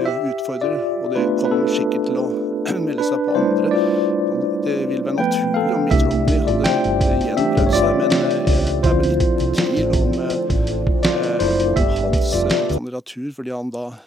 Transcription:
0.05 tine electric piano G4 E5
0.61 tine electric piano F4 D5
1.15 tine electric piano A3 B3 D4 F4 B4
1.45 tine electric piano B4
1.51 tine electric piano D4 A4
2.98 tine electric piano D4 B4
3.28 tine electric piano D5
3.35 tine electric piano G3 A3 D4 E4 C5
3.71 tine electric piano F4 D5
5.18 tine electric piano F3 A3 B3 B4 G5
5.54 tine electric piano A4 F5
5.91 fingered electric bass C2, analog synth pad C3 G3 A3 D4, tine electric piano A3 D4 E4 G4 E5, kick, closed hi-hat
6.11 closed hi-hat
6.28 kick, closed hi-hat
6.47 fingered electric bass A1, tine electric piano F4 D5, closed hi-hat
6.64 tine electric piano C5 G5, muted fingered electric bass stroke, snare, closed hi-hat
6.84 fingered electric bass G1, closed hi-hat
7.01 kick, closed hi-hat
7.21 closed hi-hat
7.37 tine electric piano E3 A3 D4 G4 E5, muted fingered electric bass stroke, closed hi-hat
7.57 fingered electric bass G1, kick, closed hi-hat
7.67 tine electric piano C#5
7.73 tine electric piano F4 D5, closed hi-hat
8.10 snare, closed hi-hat
8.31 closed hi-hat
8.47 fingered electric bass C#2, kick, open hi-hat
8.67 closed hi-hat
8.83 fingered electric bass D2, analog synth pad D3 F3 C4 D4, tine electric piano F3 C4 E4 F4 C5, kick, closed hi-hat
9.03 closed hi-hat
9.20 kick, closed hi-hat
9.40 fingered electric bass C2, closed hi-hat
9.57 snare, closed hi-hat
9.77 fingered electric bass A1, closed hi-hat
9.93 kick, closed hi-hat
10.13 closed hi-hat
10.30 muted fingered electric bass stroke, closed hi-hat
10.50 fingered electric bass A1, kick, closed hi-hat
10.67 closed hi-hat
10.87 kick
11.03 tine electric piano F4 D5, snare, closed hi-hat
11.23 closed hi-hat
11.39 fingered electric bass F#1, tine electric piano E4 C5, open hi-hat
11.60 closed hi-hat
11.76 fingered electric bass G1, analog synth pad G3 B3, tine electric piano G4 E5, kick, closed hi-hat
11.96 closed hi-hat
12.13 kick, closed hi-hat
12.32 fingered electric bass F1, tine electric piano F4 D5, closed hi-hat
12.50 muted fingered electric bass stroke, snare, closed hi-hat
12.69 fingered electric bass D2, closed hi-hat

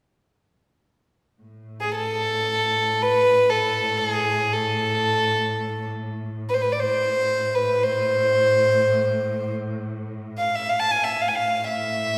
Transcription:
1.42 cello section A2
1.81 violin G#4
1.95 violin A4
3.02 violin B4
3.50 violin A4
3.97 violin A4
4.08 violin G#4
4.53 violin A4
6.38 cello section A2
6.49 violin B4
6.54 violin C5
6.62 violin B4
6.72 violin D5
6.80 violin C5
7.54 violin B4
7.83 violin C5
10.38 violin F5
10.56 violin E5
10.69 violin F5
10.80 violin A5
10.91 violin G#5
11.04 violin E5
11.21 violin F5
11.28 violin G#5
11.35 cello section A2, violin F5
11.69 violin E5

